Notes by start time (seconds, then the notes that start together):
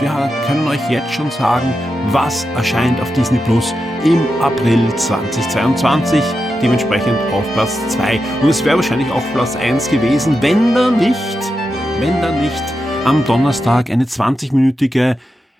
Already playing: A2 F3 C4 F4 D5
0.16 F5
0.28 A#2 A#3 F4 D5
0.47 D#5
0.79 F5
0.95 A#3 G5
1.26 D#5
1.44 D5
1.54 A3 C4 F4
1.58 F2 C4 C5
1.89 A#4
2.22 A4
2.37 C5
2.70 G4
2.85 A4
3.17 D5
3.34 C5
3.50 A#4
3.66 A4
3.98 G4
4.10 E2 G3 C4 G4 A4
4.29 A#4
4.61 A#4
4.75 A4
4.91 A#4
5.23 C5
5.35 A3 C4 F4 A4
5.39 F2 A3 F4
5.55 A#4
5.87 C5
6.02 D5
6.33 G5
6.50 F5
6.61 A3 C4 G4 D#5
6.65 C2 C4 G4
6.97 D5
7.28 C5
7.44 D#5
7.77 A#4
7.92 C5
8.23 D#5
8.40 D5
8.55 C5
8.70 A#4
9.03 A4
9.15 A3 C4 F#4 C5
9.19 D2 F#4
9.34 D5
9.66 D5
9.82 C5
9.98 D5
10.30 F#5
10.43 G2 G3 A#3 G4 D5
10.61 D#5
10.94 F5
11.09 G5
11.41 A#5
11.58 A5
11.71 D#2 C4 G4 G5
12.05 F5
12.37 D#5
12.53 G5
12.86 D5
13.01 D#5
13.33 F5
13.50 G5
13.64 F5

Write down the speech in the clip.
Wir können euch jetzt schon sagen, was erscheint auf Disney Plus im April 2022. Dementsprechend auf Platz zwei Und es wäre wahrscheinlich auch Platz eins Chance gewesen, wenn da nicht, wenn da nicht am Donnerstag eine 20-minütige